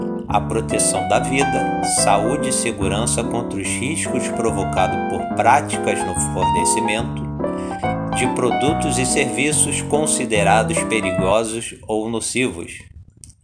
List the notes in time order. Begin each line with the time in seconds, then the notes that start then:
Already playing: F3 G3 A3 B3
0.29 D2
0.70 E3 F#3 C4 D4 E5
0.96 F#5
1.14 A1
1.41 G5
1.55 E3 F#3 C4 D4
1.83 F#5
1.97 A1 C5 E5
2.25 G4 C5
2.39 G3 A3 C4
2.81 D2
3.22 F#3 C4 D4 E4
3.65 G2
4.05 G3 A3 B3 F4 E5
4.33 F5
4.48 D2
4.61 F5
4.77 G5
4.89 G3 A3 B3 F4
5.19 F5
5.31 G#2
5.73 G#3 B3 F4 G5
5.87 G5
6.00 G#5
6.16 D2
6.42 A#5
6.57 G#3 B3 F4
6.85 G#5
6.98 D2
7.39 F#3 C4 D4 E4
7.44 D5
7.71 G5
7.83 A1 A2 C5 F#5
8.12 G5
8.24 F#3 C4 D4 E4 A5
8.51 D#5 F#5
8.68 B1
9.09 A3 B3 D#4
9.52 F#1
9.92 A3 B3 D#4
10.35 E2 E3
10.76 G3 D4 E4 D5
11.03 E5
11.18 B1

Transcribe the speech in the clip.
A proteção da vida, saúde e segurança contra os riscos provocados por práticas no fornecimento de produtos e serviços considerados perigosos ou nocivos.